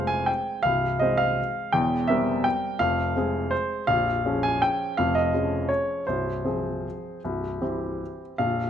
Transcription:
grand piano
Already playing: F1 F2 G#3 C4 C5 F5
0.07 G#5
0.26 G5
0.63 C1 C2 F5
0.99 G#3 C4 C5 D#5
1.17 F5
1.72 E1 E2 G5
2.08 G3 C4 A#4 E5
2.44 G5
2.79 F1 F2 F5
3.16 G#3 C4 G#4
3.51 C5
3.87 A#0 A#1 F5
4.26 F3 C#4 G#4
4.43 G#5
4.62 G5
4.97 F1 F2 F5
5.15 D#5
5.34 F3 C#4 G#4
5.69 C#5
6.07 C1 C2 C5
6.45 F3 C4 G#4
7.25 C1 C2
7.61 E3 C4 G4
8.38 A#0 A#1 F5

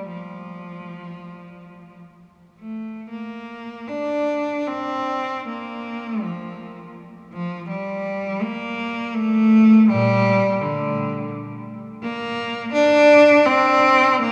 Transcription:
cello
0.08 F3
2.59 A3
3.10 A#3
3.88 D4
4.67 C4
5.47 A#3
6.23 F3
7.33 F3
7.69 G3
8.42 A#3
9.14 A3
9.90 A#2 G3
10.62 D3
12.03 A#3
12.73 D4
13.46 C4
14.22 A#3

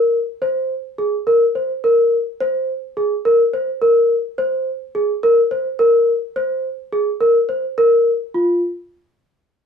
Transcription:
celesta
Already playing: A#4
0.42 C5
0.98 G#4
1.27 A#4
1.55 C5
1.84 A#4
2.40 C5
2.97 G#4
3.25 A#4
3.54 C5
3.82 A#4
4.38 C5
4.95 G#4
5.23 A#4
5.51 C5
5.79 A#4
6.36 C5
6.93 G#4
7.21 A#4
7.49 C5
7.78 A#4
8.34 F4

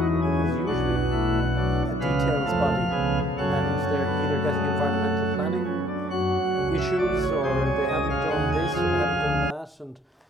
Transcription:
pipe organ
Already playing: E2 E3
0.01 D#4
0.22 C#4 G#4
0.45 B3
0.67 B1 B2 D4 F#4 F#5
1.12 A3 E4
1.57 F#3 D4
2.01 C#2 C#3 G#3 B4 F5
2.46 F2 F3 A3 A4
2.91 C#2 C#3 B3 G#4
3.38 F#2 F#3 C#4 A4 F#5
3.61 D4
3.83 C#4
4.06 B3
4.29 A3
4.52 G#3
4.75 A3
5.42 B3
5.65 C#4
5.88 D4
6.10 F#2 F#3 F#4 F#5
6.56 C#2 C#3
6.77 E5
6.99 A1 A2 D5
7.22 C#5
7.43 C2 C3 G#4 C5
7.65 C#5
7.88 C#2 C#3 D#5
8.10 F5
8.30 D#2 D#3 F#5
8.53 G#5
8.74 F2 F3 G#4 F5
9.18 D2 D3

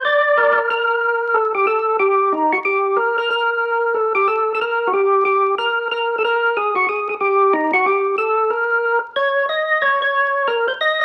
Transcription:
tonewheel organ
0.05 D5
0.37 A#4
0.70 A#4
1.34 A4
1.55 G4
1.67 A4
1.99 G4
2.32 D#4
2.53 F#4
2.65 G4
2.97 A#4
3.18 A#4
3.30 A#4
3.94 A4
4.15 G4
4.28 A4
4.55 A4
4.61 A#4
4.87 F#4
4.93 G4
5.25 G4
5.58 A#4
5.91 A#4
6.18 A4
6.24 A#4
6.57 G#4
6.75 F#4
6.89 G#4
7.09 G#4
7.21 G4
7.53 D#4
7.73 F#4
7.86 G4
8.18 A4
8.50 A#4
9.16 C#5
9.49 D#5
9.82 C#5
10.02 C#5
10.48 A#4
10.68 C5
10.81 D#5

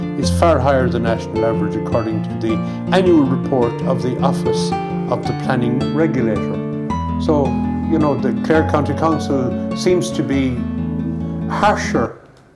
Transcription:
nylon-string guitar
Already playing: D3 F3 D5
0.02 D4
0.22 F2 C5
0.41 F3
0.61 D3
0.80 F3
0.98 D4
1.07 A#4
1.16 F3
1.36 D3 A4
1.53 F3
1.73 D4
1.92 A#2 E5
2.10 F3
2.30 A#3
2.49 F3 D5
2.67 D4
2.87 F3
3.06 A#3 C5
3.25 F3
3.44 D4
3.61 D3 A#4
3.81 F3
4.01 D4
4.19 F3
4.37 D4
4.46 A4
4.54 F3
4.71 D4 G4
4.90 F3
5.08 D4
5.25 D3 F#5
5.44 A3
5.63 D4
5.80 A3 E5
5.99 D4
6.17 A3
6.35 D4 D5
6.54 A3
6.73 D4
6.90 E2 B5
7.08 G#3
7.26 B2
7.45 G#3 G#5
7.63 D4
7.83 G#3
8.00 B2 E5
8.19 G#3
8.36 D4
8.54 F#2 G#5
8.74 A3
8.92 C#3
9.04 G#5
9.11 A3 F#5
9.31 C#4
9.51 A3
9.71 C#3 C#5
9.91 A3
10.12 C#4
10.33 E2 E5
10.56 A3
10.78 E3
10.99 A3
11.20 C#4
11.41 A3
11.63 E2
11.84 G#3
11.94 G4

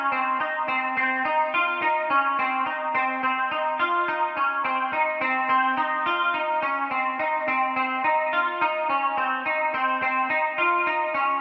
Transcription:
clean electric guitar
Already playing: C#4
0.12 C4
0.40 D#4
0.68 C4
0.97 C4
1.25 D#4
1.54 F4
1.82 D#4
2.10 C#4
2.39 C4
2.66 D#4
2.95 C4
3.23 C4
3.51 D#4
3.79 F4
4.08 D#4
4.37 C#4
4.64 C4
4.93 D#4
5.21 C4
5.49 C4
5.77 D#4
6.06 F4
6.34 D#4
6.62 C#4
6.91 C4
7.19 D#4
7.48 C4
7.76 C4
8.04 D#4
8.33 F4
8.61 D#4
8.89 C#4
9.17 C4
9.46 D#4
9.74 C4
10.02 C4
10.30 D#4
10.58 F4
10.87 D#4
11.14 C#4

